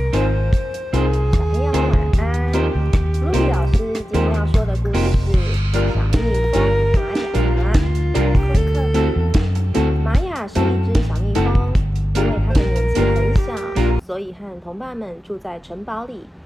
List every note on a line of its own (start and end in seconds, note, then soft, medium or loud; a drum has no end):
0.00 0.17 A#4 medium
0.13 0.49 G#1 medium
0.13 0.25 C4 medium
0.13 0.26 C4 medium
0.13 0.26 D#4 medium
0.13 0.25 F4 medium
0.13 0.26 F4 medium
0.13 0.25 G#4 medium
0.13 0.26 A#4 medium
0.13 0.25 C5 medium
0.13 0.96 C5 loud
0.13 closed hi-hat medium
0.53 kick loud
0.53 closed hi-hat medium
0.74 closed hi-hat soft
0.93 1.34 C2 medium
0.93 1.05 C4 medium
0.93 1.06 C4 medium
0.93 1.06 D#4 medium
0.93 1.06 F4 medium
0.93 1.05 F4 medium
0.93 1.05 G#4 medium
0.93 2.17 G#4 medium
0.93 1.07 A#4 medium
0.93 1.05 C5 loud
0.93 closed hi-hat medium
1.13 closed hi-hat soft
1.33 1.69 D#2 medium
1.33 kick loud
1.33 cross-stick loud
1.33 closed hi-hat medium
1.54 closed hi-hat soft
1.73 2.09 D2 medium
1.73 1.85 C4 medium
1.73 1.86 C4 medium
1.73 1.87 D#4 medium
1.73 1.85 F4 medium
1.73 1.87 F4 medium
1.73 1.85 G#4 medium
1.73 1.87 A#4 loud
1.73 1.86 C5 medium
1.73 closed hi-hat medium
1.93 kick medium
2.13 2.68 D#2 loud
2.13 4.55 G4 medium
2.13 kick loud
2.13 closed hi-hat medium
2.34 closed hi-hat soft
2.53 2.65 A#3 medium
2.53 2.67 C4 medium
2.53 2.65 D#4 medium
2.53 2.67 F4 medium
2.53 2.67 G4 medium
2.53 2.66 G4 loud
2.53 2.67 A#4 loud
2.53 2.66 C5 medium
2.53 closed hi-hat medium
2.75 2.92 D2 medium
2.93 3.30 D#2 medium
2.93 kick loud
2.93 cross-stick loud
2.93 closed hi-hat medium
3.14 closed hi-hat soft
3.33 3.70 C2 medium
3.33 3.45 A#3 medium
3.33 3.47 C4 medium
3.33 3.45 D#4 medium
3.33 3.47 F4 medium
3.33 3.47 G4 medium
3.33 3.46 G4 medium
3.33 3.47 A#4 medium
3.33 3.46 C5 medium
3.33 closed hi-hat medium
3.54 closed hi-hat soft
3.74 kick medium
3.74 closed hi-hat medium
3.95 cross-stick medium
3.95 closed hi-hat medium
4.13 4.50 D#2 loud
4.13 4.25 A#3 medium
4.13 4.27 C4 medium
4.13 4.26 D#4 medium
4.13 4.27 F4 medium
4.13 4.27 G4 medium
4.13 4.26 G4 medium
4.13 4.27 A#4 medium
4.13 4.26 C5 medium
4.13 closed hi-hat medium
4.34 closed hi-hat soft
4.54 4.90 A#1 medium
4.54 kick loud
4.54 cross-stick loud
4.54 closed hi-hat medium
4.75 closed hi-hat soft
4.93 5.30 F1 medium
4.93 5.06 A#3 medium
4.93 5.07 C4 medium
4.93 5.06 D#4 medium
4.93 5.07 F4 medium
4.93 5.06 G4 medium
4.93 5.07 G4 medium
4.93 5.08 A#4 medium
4.93 5.06 C5 medium
4.93 open hi-hat medium
5.14 kick medium
5.34 5.89 G1 loud
5.34 kick loud
5.34 crash medium
5.54 closed hi-hat soft
5.74 5.86 G3 medium
5.74 5.86 D4 medium
5.74 5.88 D4 medium
5.74 5.86 F4 medium
5.74 5.88 F4 medium
5.74 5.88 G4 medium
5.74 5.87 A#4 medium
5.74 5.88 A#4 loud
5.74 closed hi-hat medium
5.95 6.15 G#1 medium
6.13 6.50 A#1 medium
6.13 6.98 A#4 loud
6.13 kick loud
6.13 snare loud
6.13 closed hi-hat medium
6.34 muted clean electric guitar stroke soft
6.34 closed hi-hat soft
6.53 6.91 G1 medium
6.53 6.66 G3 medium
6.53 6.68 D4 medium
6.53 6.67 D4 medium
6.53 6.68 F4 medium
6.53 6.67 F4 medium
6.53 6.68 G4 medium
6.53 6.68 A#4 loud
6.53 6.67 A#4 medium
6.53 closed hi-hat medium
6.94 7.39 G4 loud
6.94 kick loud
6.94 closed hi-hat medium
7.15 snare medium
7.15 closed hi-hat medium
7.33 7.71 A#1 loud
7.33 7.46 G3 medium
7.33 7.47 D4 medium
7.33 7.46 D4 medium
7.33 7.47 F4 medium
7.33 7.47 G4 medium
7.33 7.47 A#4 medium
7.33 closed hi-hat medium
7.38 7.76 F4 medium
7.74 8.11 D2 medium
7.74 8.39 F4 medium
7.74 kick loud
7.74 snare loud
7.74 closed hi-hat medium
7.95 closed hi-hat soft
8.14 8.51 C2 medium
8.14 8.27 G3 medium
8.14 8.28 D4 medium
8.14 8.27 D4 medium
8.14 8.28 F4 medium
8.14 8.27 F4 medium
8.14 8.28 G4 medium
8.14 8.28 A#4 loud
8.14 8.27 A#4 medium
8.14 closed hi-hat medium
8.35 8.59 G4 loud
8.35 muted clean electric guitar stroke soft
8.35 kick loud
8.35 closed hi-hat soft
8.55 9.09 D2 loud
8.55 9.36 A4 medium
8.55 kick loud
8.55 closed hi-hat medium
8.75 closed hi-hat soft
8.94 9.06 A3 medium
8.94 9.08 C4 medium
8.94 9.07 C4 medium
8.94 9.08 E4 medium
8.94 9.08 F#4 medium
8.94 9.07 F#4 medium
8.94 9.08 A4 loud
8.94 9.07 A4 medium
8.94 closed hi-hat medium
9.16 9.33 E2 loud
9.34 9.71 F#2 medium
9.34 kick loud
9.34 snare loud
9.34 closed hi-hat medium
9.55 muted clean electric guitar stroke soft
9.55 closed hi-hat medium
9.74 10.12 D2 medium
9.74 9.87 A3 medium
9.74 9.88 C4 loud
9.74 9.87 C4 medium
9.74 9.88 E4 medium
9.74 9.88 F#4 medium
9.74 9.87 F#4 medium
9.74 9.88 A4 loud
9.74 9.87 A4 medium
9.74 closed hi-hat medium
10.15 kick loud
10.15 closed hi-hat medium
10.36 closed hi-hat soft
10.55 10.92 F#2 loud
10.55 10.67 A3 medium
10.55 10.69 C4 medium
10.55 10.67 C4 medium
10.55 10.69 E4 medium
10.55 10.69 F#4 medium
10.55 10.68 F#4 medium
10.55 10.69 A4 loud
10.55 10.68 A4 loud
10.55 closed hi-hat medium
10.95 11.31 A1 medium
10.95 kick loud
10.95 snare loud
10.95 closed hi-hat medium
11.16 closed hi-hat soft
11.35 11.72 F#1 medium
11.35 11.47 A3 medium
11.35 11.49 C4 medium
11.35 11.47 C4 medium
11.35 11.49 E4 medium
11.35 11.49 F#4 medium
11.35 11.48 F#4 loud
11.35 11.49 A4 loud
11.35 11.48 A4 medium
11.35 closed hi-hat medium
11.55 muted clean electric guitar stroke soft
11.55 kick loud
11.75 12.30 G1 medium
11.75 kick loud
11.75 closed hi-hat medium
11.96 closed hi-hat soft
12.15 12.27 A#3 medium
12.15 12.29 A#3 medium
12.15 12.28 D4 medium
12.15 12.30 D4 medium
12.15 12.28 F4 medium
12.15 12.30 F4 medium
12.15 12.30 G4 loud
12.15 12.28 A#4 medium
12.15 closed hi-hat medium
12.37 12.56 G#1 medium
12.50 12.58 C5 medium
12.55 12.92 A#1 medium
12.55 13.40 A#4 loud
12.55 kick loud
12.55 snare loud
12.55 closed hi-hat medium
12.76 muted clean electric guitar stroke soft
12.76 closed hi-hat medium
12.95 13.32 G1 medium
12.95 13.08 A#3 medium
12.95 13.09 A#3 medium
12.95 13.08 D4 medium
12.95 13.09 D4 medium
12.95 13.08 F4 medium
12.95 13.09 F4 medium
12.95 13.09 G4 loud
12.95 13.08 A#4 medium
12.95 closed hi-hat medium
13.16 closed hi-hat soft
13.36 13.81 G4 loud
13.36 kick loud
13.36 closed hi-hat medium
13.57 closed hi-hat soft
13.75 13.99 A#1 loud
13.75 13.88 A#3 medium
13.75 13.90 A#3 loud
13.75 13.88 D4 medium
13.75 13.90 D4 medium
13.75 13.88 F4 medium
13.75 13.90 F4 medium
13.75 13.99 F4 medium
13.75 13.90 G4 medium
13.75 13.88 A#4 loud
13.75 closed hi-hat medium